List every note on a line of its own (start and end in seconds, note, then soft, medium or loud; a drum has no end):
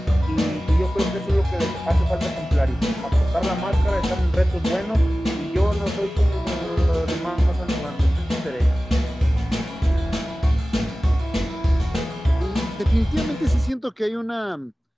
0.07 0.39 F#2 medium
0.07 0.65 F#2 medium
0.07 0.22 D5 loud
0.07 kick loud
0.07 ride medium
0.22 0.37 B4 loud
0.22 ride medium
0.37 0.52 F#3 medium
0.37 0.52 B3 medium
0.37 0.52 D#4 loud
0.37 0.50 F#4 loud
0.37 0.53 D5 loud
0.37 snare loud
0.37 ride medium
0.52 0.68 D#4 medium
0.52 0.67 F#4 medium
0.52 0.67 B4 loud
0.52 muted upright bass stroke medium
0.52 ride medium
0.68 1.00 B1 medium
0.68 1.26 B2 loud
0.68 1.28 B4 loud
0.68 kick loud
0.68 ride medium
0.84 ride medium
0.98 1.13 F#3 medium
0.98 1.13 B3 medium
0.98 1.14 D#4 medium
0.98 1.12 F#4 loud
0.98 snare loud
0.98 ride medium
1.13 1.29 D#4 medium
1.13 1.28 F#4 medium
1.13 muted upright bass stroke medium
1.13 ride medium
1.29 1.87 F#2 medium
1.29 1.61 F#2 medium
1.29 kick loud
1.29 ride loud
1.44 1.60 G#5 loud
1.44 ride medium
1.59 1.74 F#3 medium
1.59 1.74 B3 medium
1.59 1.74 D#4 medium
1.59 1.73 F#4 loud
1.59 1.74 B5 loud
1.59 snare loud
1.59 ride medium
1.74 1.90 D#4 medium
1.74 1.89 F#4 medium
1.74 1.90 G#5 loud
1.74 muted upright bass stroke medium
1.74 ride medium
1.90 2.48 E2 loud
1.90 2.22 E2 medium
1.90 2.05 B5 loud
1.90 kick loud
1.90 ride medium
2.05 2.65 E5 loud
2.05 ride medium
2.20 2.35 E3 medium
2.20 2.35 G#3 medium
2.20 2.36 B3 loud
2.20 2.34 E4 loud
2.20 snare loud
2.20 ride medium
2.35 2.51 B3 medium
2.35 2.50 E4 medium
2.35 muted upright bass stroke medium
2.35 ride medium
2.51 2.83 A1 loud
2.51 3.10 A2 medium
2.51 kick loud
2.51 snare soft
2.51 ride medium
2.66 ride medium
2.82 2.96 E3 medium
2.82 2.97 A3 loud
2.82 2.97 C#4 loud
2.82 2.96 E4 loud
2.82 snare loud
2.82 ride medium
2.97 3.13 C#4 medium
2.97 3.12 E4 medium
2.97 3.12 B4 loud
2.97 muted upright bass stroke medium
2.97 ride medium
3.12 3.44 B1 medium
3.12 3.70 B2 loud
3.12 3.42 D5 medium
3.12 kick loud
3.12 ride medium
3.27 ride medium
3.42 3.72 F#3 medium
3.42 3.72 B3 loud
3.42 3.72 D#4 loud
3.42 3.73 F#4 medium
3.42 3.72 G5 medium
3.42 snare loud
3.42 ride medium
3.58 muted upright bass stroke medium
3.58 ride medium
3.73 4.05 F#1 loud
3.73 4.02 G#2 medium
3.73 3.88 A5 loud
3.73 kick loud
3.73 ride medium
3.88 4.03 B5 loud
3.88 ride medium
4.03 4.33 F#2 medium
4.03 4.19 F#5 loud
4.03 snare loud
4.03 ride loud
4.19 kick medium
4.19 ride medium
4.34 4.66 E2 medium
4.34 4.92 E2 loud
4.34 kick loud
4.34 ride medium
4.49 4.56 B3 medium
4.49 ride medium
4.64 4.79 E3 medium
4.64 4.79 G#3 medium
4.64 4.80 B3 medium
4.64 4.95 C#4 medium
4.64 4.78 E4 medium
4.64 snare loud
4.64 ride medium
4.79 4.95 B3 soft
4.79 4.94 E4 medium
4.79 muted upright bass stroke medium
4.79 ride medium
4.95 5.27 B1 medium
4.95 5.53 B2 medium
4.95 5.58 E4 loud
4.95 kick loud
4.95 ride medium
5.10 ride medium
5.25 5.40 E3 medium
5.25 5.40 G#3 medium
5.25 5.40 B3 medium
5.25 5.39 E4 loud
5.25 snare loud
5.25 ride medium
5.40 5.56 B3 medium
5.40 5.55 E4 medium
5.40 ride medium
5.56 5.88 E2 medium
5.56 6.14 E2 loud
5.56 5.72 F#4 medium
5.56 kick loud
5.56 ride medium
5.71 6.00 G#4 loud
5.71 snare soft
5.71 ride medium
5.86 6.01 E3 medium
5.86 6.01 G#3 medium
5.86 6.01 B3 loud
5.86 6.00 E4 medium
5.86 snare loud
5.86 ride medium
6.01 6.17 B3 medium
6.01 6.16 E4 medium
6.01 6.16 G#4 medium
6.01 muted upright bass stroke medium
6.01 ride medium
6.16 6.48 B1 medium
6.16 6.75 B2 medium
6.16 6.32 F#4 loud
6.16 kick loud
6.16 ride medium
6.32 6.63 E4 loud
6.32 ride medium
6.47 6.61 E3 medium
6.47 6.62 G#3 loud
6.47 6.62 B3 loud
6.47 6.61 E4 loud
6.47 snare loud
6.47 ride loud
6.62 6.78 B3 medium
6.62 6.77 E4 medium
6.62 6.91 G#4 loud
6.62 muted upright bass stroke medium
6.62 ride medium
6.77 7.35 E2 loud
6.77 7.10 E2 medium
6.77 kick loud
6.77 snare soft
6.77 ride medium
6.93 7.08 F#4 loud
6.93 snare soft
6.93 ride medium
7.07 7.22 E3 medium
7.07 7.22 G#3 medium
7.07 7.23 B3 medium
7.07 7.38 E4 loud
7.07 7.22 E4 medium
7.07 snare loud
7.07 ride medium
7.23 7.39 B3 medium
7.23 7.38 E4 medium
7.23 muted upright bass stroke medium
7.23 ride medium
7.38 7.70 B1 loud
7.38 7.96 B2 medium
7.38 7.53 C#4 loud
7.38 kick loud
7.38 snare soft
7.38 ride medium
7.53 7.68 B3 medium
7.53 ride medium
7.68 7.83 E3 loud
7.68 7.84 G#3 medium
7.68 7.97 B3 medium
7.68 7.84 B3 loud
7.68 7.82 E4 loud
7.68 snare loud
7.68 ride medium
7.84 8.00 B3 soft
7.84 7.98 E4 medium
7.84 muted upright bass stroke medium
7.84 ride medium
7.99 8.57 E2 loud
7.99 8.32 E2 medium
7.99 kick loud
7.99 snare soft
7.99 ride medium
8.15 ride medium
8.29 8.44 E3 medium
8.29 8.44 G#3 medium
8.29 8.45 B3 medium
8.29 8.43 E4 medium
8.29 snare loud
8.29 ride medium
8.44 8.60 B3 soft
8.44 8.59 E4 medium
8.44 muted upright bass stroke medium
8.44 ride medium
8.60 8.92 B1 loud
8.60 9.18 B2 medium
8.60 kick loud
8.60 snare soft
8.60 ride medium
8.76 ride medium
8.91 9.05 E3 medium
8.91 9.06 G#3 medium
8.91 9.06 B3 loud
8.91 9.05 E4 loud
8.91 kick medium
8.91 snare loud
8.91 ride medium
9.06 9.22 B3 soft
9.06 9.21 E4 medium
9.06 muted upright bass stroke medium
9.06 ride medium
9.21 9.53 A1 medium
9.21 9.79 A2 loud
9.21 kick loud
9.21 ride medium
9.36 9.51 B3 medium
9.36 snare soft
9.36 ride medium
9.51 9.67 E3 medium
9.51 9.67 A3 medium
9.51 9.82 C#4 medium
9.51 9.67 C#4 medium
9.51 9.67 E4 medium
9.51 snare loud
9.51 ride medium
9.67 9.83 C#4 medium
9.67 9.82 E4 medium
9.67 ride medium
9.82 10.14 E1 medium
9.82 10.41 E2 medium
9.82 10.45 E4 medium
9.82 kick loud
9.82 snare soft
9.82 ride medium
9.97 ride medium
10.12 10.27 E3 medium
10.12 10.28 A3 medium
10.12 10.28 C#4 medium
10.12 10.27 E4 medium
10.12 snare loud
10.12 ride medium
10.28 10.43 C#4 medium
10.28 10.42 E4 medium
10.28 muted upright bass stroke medium
10.28 ride medium
10.43 10.53 A1 medium
10.43 11.01 A2 loud
10.43 10.49 F#4 loud
10.43 kick loud
10.43 snare soft
10.43 ride medium
10.58 11.04 G#4 medium
10.58 muted upright bass stroke medium
10.58 ride medium
10.73 10.86 A1 medium
10.73 10.88 E3 medium
10.73 10.88 A3 loud
10.73 10.88 C#4 loud
10.73 10.87 E4 loud
10.73 snare loud
10.73 ride medium
10.88 11.04 C#4 soft
10.88 11.03 E4 medium
10.88 muted upright bass stroke medium
10.88 ride medium
11.03 11.16 G#1 loud
11.03 11.33 G#2 medium
11.03 11.20 F#4 loud
11.03 kick loud
11.03 snare soft
11.03 ride medium
11.18 11.48 E4 loud
11.18 muted upright bass stroke medium
11.18 ride medium
11.34 11.47 F#1 loud
11.34 11.63 F#2 medium
11.34 snare loud
11.34 ride medium
11.48 11.80 E4 loud
11.48 muted upright bass stroke medium
11.48 ride medium
11.64 11.96 E1 medium
11.64 12.23 E2 loud
11.64 kick loud
11.64 ride medium
11.80 11.95 F#4 loud
11.80 snare soft
11.80 ride medium
11.94 12.09 E3 medium
11.94 12.09 G#3 medium
11.94 12.10 B3 medium
11.94 12.09 E4 medium
11.94 12.25 G#4 loud
11.94 snare loud
11.94 ride medium
12.09 12.26 B3 soft
12.09 12.25 E4 medium
12.09 muted upright bass stroke medium
12.09 ride medium
12.25 12.57 B1 medium
12.25 12.83 B2 medium
12.25 12.41 E4 loud
12.25 kick loud
12.25 ride medium
12.40 12.56 G#4 loud
12.40 ride medium
12.55 12.70 E3 medium
12.55 12.70 G#3 medium
12.55 12.71 B3 loud
12.55 12.69 E4 medium
12.55 12.84 B4 medium
12.55 snare loud
12.55 ride medium
12.70 12.86 B3 medium
12.70 12.85 E4 medium
12.70 muted upright bass stroke medium
12.70 ride medium
12.86 13.18 E1 medium
12.86 13.44 E2 loud
12.86 kick loud
12.86 ride medium
13.01 ride medium
13.17 13.46 E3 medium
13.17 13.46 G#3 medium
13.17 13.46 B3 loud
13.17 13.46 E4 loud
13.17 snare loud
13.17 ride medium
13.32 muted upright bass stroke medium
13.32 ride medium
13.47 13.60 G#1 loud
13.47 13.70 G#2 medium
13.47 kick loud
13.47 snare soft
13.47 ride medium
13.62 muted upright bass stroke medium
13.62 ride medium